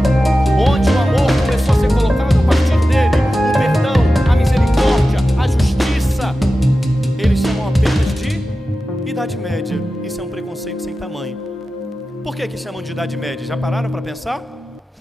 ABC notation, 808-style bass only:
X:1
M:4/4
L:1/16
Q:1/4=146
K:Cm
V:1 name="808-style bass" clef=bass
C,,6 C,,2 G,,3 C,,2 C,,3 | A,,,4 C,,2 E,,8 A,,2- | A,,2 E,2 A,,2 E,,2 A,,, E,,2 A,,, A,,,4 | C,,4 G,, C,, C,,4- C,, z3 C,,2 |
z16 | z16 | z16 | z16 |
z16 |]